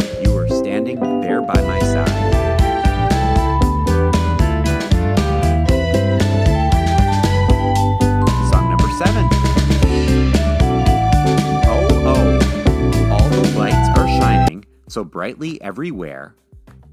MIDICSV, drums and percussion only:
0, 0, Header, 1, 2, 480
1, 0, Start_track
1, 0, Tempo, 517688
1, 1433, Time_signature, 4, 2, 24, 8
1, 13430, End_track
2, 0, Start_track
2, 0, Title_t, "Drums"
2, 232, Note_on_c, 9, 36, 74
2, 239, Note_on_c, 9, 42, 67
2, 325, Note_off_c, 9, 36, 0
2, 332, Note_off_c, 9, 42, 0
2, 1438, Note_on_c, 9, 36, 94
2, 1438, Note_on_c, 9, 42, 87
2, 1531, Note_off_c, 9, 36, 0
2, 1531, Note_off_c, 9, 42, 0
2, 1673, Note_on_c, 9, 42, 77
2, 1679, Note_on_c, 9, 62, 27
2, 1679, Note_on_c, 9, 63, 64
2, 1765, Note_off_c, 9, 42, 0
2, 1772, Note_off_c, 9, 62, 0
2, 1772, Note_off_c, 9, 63, 0
2, 1913, Note_on_c, 9, 42, 68
2, 1919, Note_on_c, 9, 38, 95
2, 2006, Note_off_c, 9, 42, 0
2, 2011, Note_off_c, 9, 38, 0
2, 2039, Note_on_c, 9, 63, 72
2, 2132, Note_off_c, 9, 63, 0
2, 2156, Note_on_c, 9, 36, 76
2, 2163, Note_on_c, 9, 64, 73
2, 2164, Note_on_c, 9, 42, 68
2, 2249, Note_off_c, 9, 36, 0
2, 2256, Note_off_c, 9, 64, 0
2, 2257, Note_off_c, 9, 42, 0
2, 2399, Note_on_c, 9, 42, 77
2, 2400, Note_on_c, 9, 36, 83
2, 2401, Note_on_c, 9, 62, 28
2, 2401, Note_on_c, 9, 63, 39
2, 2401, Note_on_c, 9, 64, 61
2, 2491, Note_off_c, 9, 42, 0
2, 2492, Note_off_c, 9, 36, 0
2, 2494, Note_off_c, 9, 62, 0
2, 2494, Note_off_c, 9, 63, 0
2, 2494, Note_off_c, 9, 64, 0
2, 2642, Note_on_c, 9, 36, 86
2, 2642, Note_on_c, 9, 62, 29
2, 2642, Note_on_c, 9, 63, 73
2, 2645, Note_on_c, 9, 42, 73
2, 2735, Note_off_c, 9, 36, 0
2, 2735, Note_off_c, 9, 62, 0
2, 2735, Note_off_c, 9, 63, 0
2, 2737, Note_off_c, 9, 42, 0
2, 2878, Note_on_c, 9, 42, 76
2, 2881, Note_on_c, 9, 63, 74
2, 2882, Note_on_c, 9, 38, 99
2, 2970, Note_off_c, 9, 42, 0
2, 2973, Note_off_c, 9, 63, 0
2, 2974, Note_off_c, 9, 38, 0
2, 3002, Note_on_c, 9, 63, 76
2, 3095, Note_off_c, 9, 63, 0
2, 3111, Note_on_c, 9, 62, 30
2, 3111, Note_on_c, 9, 64, 65
2, 3114, Note_on_c, 9, 36, 74
2, 3123, Note_on_c, 9, 42, 58
2, 3204, Note_off_c, 9, 62, 0
2, 3204, Note_off_c, 9, 64, 0
2, 3207, Note_off_c, 9, 36, 0
2, 3216, Note_off_c, 9, 42, 0
2, 3356, Note_on_c, 9, 36, 98
2, 3358, Note_on_c, 9, 42, 86
2, 3449, Note_off_c, 9, 36, 0
2, 3451, Note_off_c, 9, 42, 0
2, 3589, Note_on_c, 9, 42, 77
2, 3598, Note_on_c, 9, 62, 29
2, 3598, Note_on_c, 9, 63, 60
2, 3681, Note_off_c, 9, 42, 0
2, 3691, Note_off_c, 9, 62, 0
2, 3691, Note_off_c, 9, 63, 0
2, 3831, Note_on_c, 9, 42, 74
2, 3834, Note_on_c, 9, 62, 29
2, 3836, Note_on_c, 9, 38, 104
2, 3923, Note_off_c, 9, 42, 0
2, 3927, Note_off_c, 9, 62, 0
2, 3929, Note_off_c, 9, 38, 0
2, 3956, Note_on_c, 9, 63, 67
2, 4049, Note_off_c, 9, 63, 0
2, 4071, Note_on_c, 9, 36, 76
2, 4074, Note_on_c, 9, 62, 34
2, 4074, Note_on_c, 9, 64, 70
2, 4082, Note_on_c, 9, 42, 67
2, 4164, Note_off_c, 9, 36, 0
2, 4167, Note_off_c, 9, 62, 0
2, 4167, Note_off_c, 9, 64, 0
2, 4174, Note_off_c, 9, 42, 0
2, 4313, Note_on_c, 9, 63, 46
2, 4313, Note_on_c, 9, 64, 62
2, 4318, Note_on_c, 9, 42, 84
2, 4406, Note_off_c, 9, 63, 0
2, 4406, Note_off_c, 9, 64, 0
2, 4410, Note_off_c, 9, 42, 0
2, 4447, Note_on_c, 9, 38, 39
2, 4539, Note_off_c, 9, 38, 0
2, 4552, Note_on_c, 9, 62, 29
2, 4552, Note_on_c, 9, 63, 68
2, 4557, Note_on_c, 9, 36, 89
2, 4560, Note_on_c, 9, 42, 75
2, 4645, Note_off_c, 9, 62, 0
2, 4645, Note_off_c, 9, 63, 0
2, 4650, Note_off_c, 9, 36, 0
2, 4653, Note_off_c, 9, 42, 0
2, 4792, Note_on_c, 9, 42, 81
2, 4793, Note_on_c, 9, 63, 77
2, 4796, Note_on_c, 9, 38, 117
2, 4885, Note_off_c, 9, 42, 0
2, 4885, Note_off_c, 9, 63, 0
2, 4889, Note_off_c, 9, 38, 0
2, 4910, Note_on_c, 9, 63, 66
2, 5003, Note_off_c, 9, 63, 0
2, 5023, Note_on_c, 9, 62, 27
2, 5023, Note_on_c, 9, 64, 62
2, 5035, Note_on_c, 9, 42, 58
2, 5115, Note_off_c, 9, 62, 0
2, 5115, Note_off_c, 9, 64, 0
2, 5128, Note_off_c, 9, 42, 0
2, 5272, Note_on_c, 9, 36, 109
2, 5274, Note_on_c, 9, 42, 89
2, 5274, Note_on_c, 9, 62, 32
2, 5365, Note_off_c, 9, 36, 0
2, 5366, Note_off_c, 9, 62, 0
2, 5367, Note_off_c, 9, 42, 0
2, 5506, Note_on_c, 9, 42, 80
2, 5516, Note_on_c, 9, 62, 28
2, 5516, Note_on_c, 9, 63, 61
2, 5599, Note_off_c, 9, 42, 0
2, 5609, Note_off_c, 9, 62, 0
2, 5609, Note_off_c, 9, 63, 0
2, 5747, Note_on_c, 9, 42, 68
2, 5750, Note_on_c, 9, 62, 29
2, 5752, Note_on_c, 9, 38, 101
2, 5839, Note_off_c, 9, 42, 0
2, 5843, Note_off_c, 9, 62, 0
2, 5845, Note_off_c, 9, 38, 0
2, 5874, Note_on_c, 9, 63, 67
2, 5967, Note_off_c, 9, 63, 0
2, 5988, Note_on_c, 9, 36, 75
2, 5994, Note_on_c, 9, 42, 68
2, 5999, Note_on_c, 9, 62, 38
2, 5999, Note_on_c, 9, 64, 71
2, 6081, Note_off_c, 9, 36, 0
2, 6087, Note_off_c, 9, 42, 0
2, 6092, Note_off_c, 9, 62, 0
2, 6092, Note_off_c, 9, 64, 0
2, 6229, Note_on_c, 9, 42, 78
2, 6232, Note_on_c, 9, 36, 85
2, 6238, Note_on_c, 9, 63, 42
2, 6238, Note_on_c, 9, 64, 63
2, 6322, Note_off_c, 9, 42, 0
2, 6325, Note_off_c, 9, 36, 0
2, 6331, Note_off_c, 9, 63, 0
2, 6331, Note_off_c, 9, 64, 0
2, 6357, Note_on_c, 9, 38, 40
2, 6450, Note_off_c, 9, 38, 0
2, 6474, Note_on_c, 9, 42, 72
2, 6475, Note_on_c, 9, 36, 92
2, 6476, Note_on_c, 9, 63, 67
2, 6567, Note_off_c, 9, 36, 0
2, 6567, Note_off_c, 9, 42, 0
2, 6569, Note_off_c, 9, 63, 0
2, 6597, Note_on_c, 9, 38, 33
2, 6690, Note_off_c, 9, 38, 0
2, 6706, Note_on_c, 9, 42, 83
2, 6710, Note_on_c, 9, 38, 105
2, 6714, Note_on_c, 9, 62, 32
2, 6714, Note_on_c, 9, 63, 71
2, 6799, Note_off_c, 9, 42, 0
2, 6803, Note_off_c, 9, 38, 0
2, 6806, Note_off_c, 9, 62, 0
2, 6806, Note_off_c, 9, 63, 0
2, 6837, Note_on_c, 9, 63, 70
2, 6930, Note_off_c, 9, 63, 0
2, 6947, Note_on_c, 9, 62, 33
2, 6947, Note_on_c, 9, 64, 67
2, 6951, Note_on_c, 9, 36, 91
2, 6954, Note_on_c, 9, 42, 61
2, 7040, Note_off_c, 9, 62, 0
2, 7040, Note_off_c, 9, 64, 0
2, 7044, Note_off_c, 9, 36, 0
2, 7047, Note_off_c, 9, 42, 0
2, 7190, Note_on_c, 9, 42, 101
2, 7192, Note_on_c, 9, 62, 33
2, 7283, Note_off_c, 9, 42, 0
2, 7285, Note_off_c, 9, 62, 0
2, 7425, Note_on_c, 9, 42, 79
2, 7428, Note_on_c, 9, 62, 27
2, 7428, Note_on_c, 9, 63, 54
2, 7518, Note_off_c, 9, 42, 0
2, 7521, Note_off_c, 9, 62, 0
2, 7521, Note_off_c, 9, 63, 0
2, 7666, Note_on_c, 9, 42, 75
2, 7671, Note_on_c, 9, 38, 106
2, 7758, Note_off_c, 9, 42, 0
2, 7764, Note_off_c, 9, 38, 0
2, 7787, Note_on_c, 9, 63, 69
2, 7880, Note_off_c, 9, 63, 0
2, 7906, Note_on_c, 9, 36, 83
2, 7908, Note_on_c, 9, 42, 74
2, 7909, Note_on_c, 9, 64, 74
2, 7999, Note_off_c, 9, 36, 0
2, 8001, Note_off_c, 9, 42, 0
2, 8002, Note_off_c, 9, 64, 0
2, 8149, Note_on_c, 9, 62, 29
2, 8149, Note_on_c, 9, 63, 44
2, 8149, Note_on_c, 9, 64, 57
2, 8151, Note_on_c, 9, 36, 81
2, 8152, Note_on_c, 9, 38, 60
2, 8242, Note_off_c, 9, 62, 0
2, 8242, Note_off_c, 9, 63, 0
2, 8242, Note_off_c, 9, 64, 0
2, 8244, Note_off_c, 9, 36, 0
2, 8245, Note_off_c, 9, 38, 0
2, 8388, Note_on_c, 9, 63, 74
2, 8393, Note_on_c, 9, 38, 65
2, 8481, Note_off_c, 9, 63, 0
2, 8486, Note_off_c, 9, 38, 0
2, 8629, Note_on_c, 9, 63, 72
2, 8636, Note_on_c, 9, 38, 88
2, 8721, Note_off_c, 9, 63, 0
2, 8728, Note_off_c, 9, 38, 0
2, 8748, Note_on_c, 9, 63, 74
2, 8755, Note_on_c, 9, 38, 72
2, 8841, Note_off_c, 9, 63, 0
2, 8848, Note_off_c, 9, 38, 0
2, 8857, Note_on_c, 9, 62, 31
2, 8857, Note_on_c, 9, 64, 62
2, 8873, Note_on_c, 9, 38, 88
2, 8950, Note_off_c, 9, 62, 0
2, 8950, Note_off_c, 9, 64, 0
2, 8966, Note_off_c, 9, 38, 0
2, 8996, Note_on_c, 9, 38, 92
2, 9089, Note_off_c, 9, 38, 0
2, 9108, Note_on_c, 9, 62, 35
2, 9110, Note_on_c, 9, 49, 95
2, 9111, Note_on_c, 9, 36, 104
2, 9201, Note_off_c, 9, 62, 0
2, 9203, Note_off_c, 9, 49, 0
2, 9204, Note_off_c, 9, 36, 0
2, 9346, Note_on_c, 9, 42, 77
2, 9346, Note_on_c, 9, 62, 29
2, 9346, Note_on_c, 9, 63, 61
2, 9439, Note_off_c, 9, 42, 0
2, 9439, Note_off_c, 9, 62, 0
2, 9439, Note_off_c, 9, 63, 0
2, 9588, Note_on_c, 9, 42, 73
2, 9593, Note_on_c, 9, 38, 116
2, 9680, Note_off_c, 9, 42, 0
2, 9686, Note_off_c, 9, 38, 0
2, 9703, Note_on_c, 9, 63, 67
2, 9796, Note_off_c, 9, 63, 0
2, 9828, Note_on_c, 9, 64, 77
2, 9829, Note_on_c, 9, 36, 84
2, 9836, Note_on_c, 9, 42, 75
2, 9921, Note_off_c, 9, 36, 0
2, 9921, Note_off_c, 9, 64, 0
2, 9929, Note_off_c, 9, 42, 0
2, 10070, Note_on_c, 9, 62, 30
2, 10070, Note_on_c, 9, 63, 49
2, 10070, Note_on_c, 9, 64, 64
2, 10073, Note_on_c, 9, 36, 81
2, 10074, Note_on_c, 9, 42, 80
2, 10162, Note_off_c, 9, 62, 0
2, 10162, Note_off_c, 9, 63, 0
2, 10162, Note_off_c, 9, 64, 0
2, 10166, Note_off_c, 9, 36, 0
2, 10166, Note_off_c, 9, 42, 0
2, 10313, Note_on_c, 9, 62, 32
2, 10313, Note_on_c, 9, 63, 76
2, 10315, Note_on_c, 9, 36, 86
2, 10318, Note_on_c, 9, 42, 76
2, 10405, Note_off_c, 9, 62, 0
2, 10405, Note_off_c, 9, 63, 0
2, 10408, Note_off_c, 9, 36, 0
2, 10411, Note_off_c, 9, 42, 0
2, 10437, Note_on_c, 9, 38, 30
2, 10529, Note_off_c, 9, 38, 0
2, 10548, Note_on_c, 9, 42, 85
2, 10552, Note_on_c, 9, 38, 102
2, 10557, Note_on_c, 9, 62, 31
2, 10557, Note_on_c, 9, 63, 67
2, 10640, Note_off_c, 9, 42, 0
2, 10644, Note_off_c, 9, 38, 0
2, 10650, Note_off_c, 9, 62, 0
2, 10650, Note_off_c, 9, 63, 0
2, 10672, Note_on_c, 9, 63, 78
2, 10765, Note_off_c, 9, 63, 0
2, 10786, Note_on_c, 9, 64, 60
2, 10787, Note_on_c, 9, 36, 88
2, 10792, Note_on_c, 9, 42, 60
2, 10879, Note_off_c, 9, 36, 0
2, 10879, Note_off_c, 9, 64, 0
2, 10885, Note_off_c, 9, 42, 0
2, 11029, Note_on_c, 9, 42, 94
2, 11030, Note_on_c, 9, 36, 105
2, 11122, Note_off_c, 9, 42, 0
2, 11123, Note_off_c, 9, 36, 0
2, 11262, Note_on_c, 9, 42, 85
2, 11275, Note_on_c, 9, 63, 63
2, 11355, Note_off_c, 9, 42, 0
2, 11368, Note_off_c, 9, 63, 0
2, 11501, Note_on_c, 9, 42, 76
2, 11507, Note_on_c, 9, 38, 108
2, 11594, Note_off_c, 9, 42, 0
2, 11599, Note_off_c, 9, 38, 0
2, 11634, Note_on_c, 9, 63, 69
2, 11727, Note_off_c, 9, 63, 0
2, 11745, Note_on_c, 9, 36, 82
2, 11748, Note_on_c, 9, 42, 71
2, 11758, Note_on_c, 9, 64, 78
2, 11837, Note_off_c, 9, 36, 0
2, 11841, Note_off_c, 9, 42, 0
2, 11851, Note_off_c, 9, 64, 0
2, 11985, Note_on_c, 9, 42, 79
2, 11996, Note_on_c, 9, 62, 30
2, 11996, Note_on_c, 9, 63, 46
2, 11996, Note_on_c, 9, 64, 64
2, 12078, Note_off_c, 9, 42, 0
2, 12089, Note_off_c, 9, 62, 0
2, 12089, Note_off_c, 9, 63, 0
2, 12089, Note_off_c, 9, 64, 0
2, 12231, Note_on_c, 9, 36, 96
2, 12231, Note_on_c, 9, 42, 77
2, 12235, Note_on_c, 9, 63, 70
2, 12324, Note_off_c, 9, 36, 0
2, 12324, Note_off_c, 9, 42, 0
2, 12327, Note_off_c, 9, 63, 0
2, 12346, Note_on_c, 9, 38, 35
2, 12439, Note_off_c, 9, 38, 0
2, 12460, Note_on_c, 9, 42, 81
2, 12464, Note_on_c, 9, 38, 112
2, 12469, Note_on_c, 9, 63, 76
2, 12553, Note_off_c, 9, 42, 0
2, 12557, Note_off_c, 9, 38, 0
2, 12562, Note_off_c, 9, 63, 0
2, 12587, Note_on_c, 9, 63, 71
2, 12680, Note_off_c, 9, 63, 0
2, 12697, Note_on_c, 9, 62, 29
2, 12697, Note_on_c, 9, 64, 62
2, 12710, Note_on_c, 9, 42, 71
2, 12790, Note_off_c, 9, 62, 0
2, 12790, Note_off_c, 9, 64, 0
2, 12803, Note_off_c, 9, 42, 0
2, 12943, Note_on_c, 9, 42, 97
2, 12945, Note_on_c, 9, 36, 102
2, 12949, Note_on_c, 9, 62, 34
2, 13035, Note_off_c, 9, 42, 0
2, 13038, Note_off_c, 9, 36, 0
2, 13042, Note_off_c, 9, 62, 0
2, 13176, Note_on_c, 9, 42, 76
2, 13183, Note_on_c, 9, 62, 30
2, 13183, Note_on_c, 9, 63, 60
2, 13269, Note_off_c, 9, 42, 0
2, 13276, Note_off_c, 9, 62, 0
2, 13276, Note_off_c, 9, 63, 0
2, 13430, End_track
0, 0, End_of_file